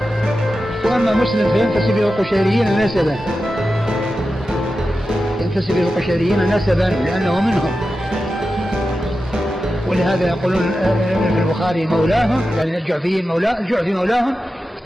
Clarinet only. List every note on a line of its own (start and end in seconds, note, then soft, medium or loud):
0.10 0.23 C5 loud
0.26 0.32 D5 medium
0.42 0.58 C5 medium
0.57 1.15 A4 medium
1.15 1.22 C5 medium
1.45 1.53 C5 medium
1.60 1.67 C5 medium
1.76 1.83 C5 medium
12.21 12.37 D5 medium
12.36 12.53 C5 medium
12.52 12.62 A4 medium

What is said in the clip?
وأما مسلم فينتسب إلى القشيريين نسبا. ينتسب إلى القشيريين نسبا لأنه منهم. ولهذا يقولون آه، في البخاري مولاهم يعني الجعفيين مولا الجعفي مولاهم